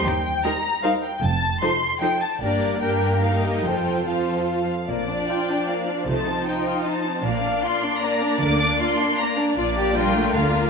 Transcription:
<<
  \new Staff \with { instrumentName = "Violin section" } { \time 3/4 \key bes \major \tempo 4 = 153 g''4 bes''4 f''8 g''8 | a''4 c'''4 g''8 a''8 | d''4 g''4 f''8 ees''8 | g''4 f''4 f''4 |
d''4 g''4 f''4 | a''4 g''4 a''4 | f''4 c'''4 bes''4 | d'''4 c'''4 bes''8 r8 |
d''4 g''4 f''4 | }
  \new Staff \with { instrumentName = "Violin section" } { \time 3/4 \key bes \major << { r4 c''4 c''4 | r4 c''4 c''4 | bes'4 bes'2 | c''4 c''4. r8 |
d''2. | c''2. | d''2.~ | d''2. |
d''4 bes'2 | } \\ { r4 bes'4 bes'4 | r4 a'4 a'4 | g'4 g'2 | a'4 a'4. r8 |
bes8 d'8 f'8 d'8 bes8 d'8 | a8 c'8 ees'8 f'8 ees'8 c'8 | bes8 d'8 f'8 d'8 bes8 d'8 | bes8 d'8 f'8 d'8 bes8 d'8 |
f'8 g'8 f'4 f'4 | } >> }
  \new Staff \with { instrumentName = "Viola section" } { \time 3/4 \key bes \major << { r4 ees'4 ees'4 | r4 ees'4 ees'4 | d'4 d'4 ees'4 | f'4 f'4. r8 |
d'2. | ees'2. | d'2.~ | d'2. |
d'2. | } \\ { r4 g4 g4 | r4 f4 f4 | bes4 bes2 | f4 f4. r8 |
f2.~ | f2. | bes2.~ | bes2. |
bes4 g8 a8 bes8 bes8 | } >> }
  \new Staff \with { instrumentName = "Cello section" } { \clef bass \time 3/4 \key bes \major ees,4 r2 | f,4 r2 | g,2. | f,2~ f,8 r8 |
bes,4 r2 | c4 r2 | bes,4 r2 | d4 r2 |
bes,2 d4 | }
  \new Staff \with { instrumentName = "Double bass section" } { \clef bass \time 3/4 \key bes \major ees,4 r2 | f,,4 r2 | g,,4 r2 | f,,4 r2 |
bes,,4 r2 | c,4 r2 | bes,,4 r2 | d,4 r2 |
bes,,2 d,4 | }
>>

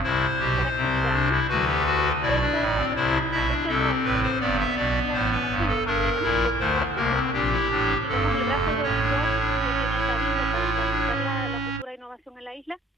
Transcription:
<<
  \new Staff \with { instrumentName = "Pipe organ" } { \time 4/4 \key g \mixolydian \tempo 4 = 82 << { c''2 b'4 d''4 | c''8 e''8 a'8 b'16 c''16 d''16 e''16 d''8 c''16 b'8 a'16 | \key a \phrygian bes'4 c''8 bes'8 g'4 a'4 | cis''2.~ cis''8 r8 | } \\ { e'8 g'8 c'8 d'16 e'16 fis'16 g'16 fis'8 e'16 d'8 c'16 | e'8 e'16 d'16 c'4 b2 | d'8 e'8 a8 bes16 c'16 d'16 e'16 d'8 c'16 bes8 a16 | cis'16 d'16 e'16 d'16 cis'8 e'16 d'16 cis'16 f'16 e'16 d'16 cis'4 | } >> }
  \new Staff \with { instrumentName = "Pipe organ" } { \clef bass \time 4/4 \key g \mixolydian <c, c>8 <b,, b,>8 <c, c>4 <d, d>4 <b,, b,>8 <a,, a,>8 | <c, c>8 <b,, b,>8 <c, c>8 <a,, a,>8 <g,, g,>8 <b,, b,>8 <a,, a,>8 <g,, g,>8 | \key a \phrygian <g,, g,>8 <bes,, bes,>8 <d, d>8 <c, c>8 <bes,, bes,>8 <a,, a,>8 <g,, g,>8 <f,, f,>8 | <a,, a,>2.~ <a,, a,>8 r8 | }
>>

